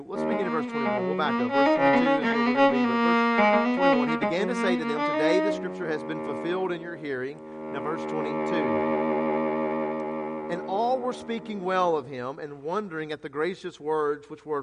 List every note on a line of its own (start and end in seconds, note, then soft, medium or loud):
0.15 0.29 D#2 medium
0.31 0.44 G#3 medium
0.43 0.57 A#3 medium
0.59 0.71 B3 medium
0.70 0.84 A#3 medium
0.85 0.98 G#3 medium
0.97 1.25 F#3 medium
1.24 1.38 A#3 medium
1.39 1.52 B3 medium
1.51 1.65 C#4 medium
1.66 1.79 D#4 medium
1.79 1.92 C#3 medium
1.93 2.06 B3 medium
2.05 2.18 C#4 medium
2.20 2.32 B3 medium
2.32 2.45 A#3 medium
2.46 2.59 B3 medium
2.57 2.71 C#4 medium
2.72 2.85 B3 medium
2.84 3.38 A#3 loud
3.38 3.51 G#3 medium
3.53 3.66 A#3 medium
3.65 3.79 B3 medium
3.80 3.93 C#4 medium
3.93 4.07 B3 medium
4.08 4.13 A#3 medium
4.22 4.27 G#3 medium
4.37 4.51 F#3 medium
4.52 4.66 A#3 medium
4.68 4.82 B3 medium
4.82 4.97 A#3 medium
4.98 5.14 D4 medium
5.14 5.47 D#4 medium
5.47 5.81 F#2 soft
5.81 6.91 D#2 medium
7.31 11.81 D#2 medium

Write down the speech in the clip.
Let's begin in verse 21. We'll back up. Verse 22 is where we're going to be, but verse 21, he began to say to them, Today the scripture has been fulfilled in your hearing. Now, verse 22. And all were speaking well of him and wondering at the gracious words which were